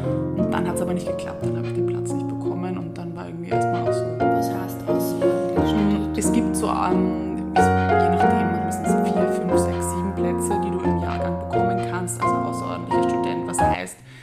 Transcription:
Already playing: F2 C3 D#5 F5
0.04 D#3 C5
0.38 A3 D#5
0.72 C5
1.07 C#5
1.42 A#2
1.76 F3
2.10 C#4
2.45 F4
3.51 A#2 A#4 F5
3.86 F#4 D#5
4.20 F3 A#3 C#4 A#4 F5
4.88 F3 A#3 C#4 A#4 D#5
5.22 F4 C#5
5.56 D#2 D#4 A#4
6.24 F#3 A#3 D#4
6.91 F#3 A#3 D#4
7.56 F#2 A#4 F#5
7.89 G#4 F5
8.20 F#3 G#3 A#3 A#4 F#5
8.84 F#3 G#3 A#3 F5
8.88 G#4
9.16 D#5
9.21 F#4
9.49 F2 C5
9.53 F4
10.17 F3 A#3 C4
10.51 G#5
10.85 F2 A5
11.02 F5
11.20 C#5
11.53 A#2 A#4 F5
12.22 F3 A#3 C4 F5 C6
12.91 F3 A#3 C4 F5 A#5
13.59 D#2 D#5 G#5

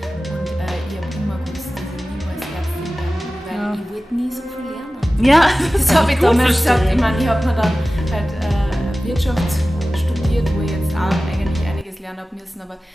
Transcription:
Already playing: D#2 G3 D#4 C5, riser
0.03 D#5, cross-stick, closed hi-hat
0.16 C5
0.25 closed hi-hat
0.46 D#2, closed hi-hat
0.68 snare, closed hi-hat
0.90 closed hi-hat
1.03 cross-stick
1.11 closed hi-hat
1.46 closed hi-hat
1.55 C2, closed hi-hat
1.77 cross-stick, closed hi-hat
1.99 closed hi-hat
2.20 D#2, closed hi-hat
2.42 snare, closed hi-hat
2.64 closed hi-hat
2.85 closed hi-hat
2.98 cross-stick
3.20 closed hi-hat
4.16 swell
5.03 C2 G3 D#4 C5, kick, closed hi-hat
5.25 cross-stick, closed hi-hat
5.46 closed hi-hat
5.68 D#2, kick, closed hi-hat
5.90 snare, clap, closed hi-hat
6.12 closed hi-hat
6.24 D#5
6.33 A#4, closed hi-hat
6.46 cross-stick
6.68 closed hi-hat
6.77 kick, closed hi-hat
6.98 D#5, cross-stick, closed hi-hat
7.11 C5
7.20 closed hi-hat
7.42 D#2, closed hi-hat
7.64 snare, clap, closed hi-hat
7.85 kick, closed hi-hat
7.98 cross-stick
8.07 closed hi-hat
8.42 closed hi-hat
8.51 C2, kick, closed hi-hat
8.72 cross-stick, closed hi-hat
8.94 closed hi-hat
9.16 D#2, kick, closed hi-hat
9.38 snare, clap, closed hi-hat
9.59 closed hi-hat
9.81 closed hi-hat
9.94 cross-stick
10.16 closed hi-hat
10.25 kick, closed hi-hat
10.46 cross-stick, closed hi-hat
10.68 closed hi-hat
10.90 D#2, closed hi-hat
11.12 snare, clap, closed hi-hat
11.33 kick, closed hi-hat
11.46 cross-stick
11.55 closed hi-hat

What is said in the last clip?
und äh, ich habe immer gewusst, dass ich niemals Ärztin werden will, weil ja. ich wollte nie so viel lernen. Ja, das, das habe ich damals gesagt. Ich meine, ich habe mir dann halt äh, Wirtschafts studiert, wo ich jetzt auch eigentlich einiges lernen habe müssen, aber